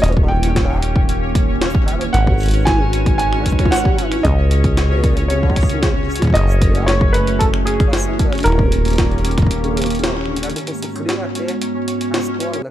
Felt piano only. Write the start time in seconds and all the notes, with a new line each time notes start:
0.02 D#5
0.28 G5
2.13 F#5
2.65 G#5
3.18 G#5
3.71 F#5
4.23 D#5
5.28 C#5
6.34 D#5
6.86 C#5
7.13 B4
7.39 A4
7.65 G#4
8.44 A#4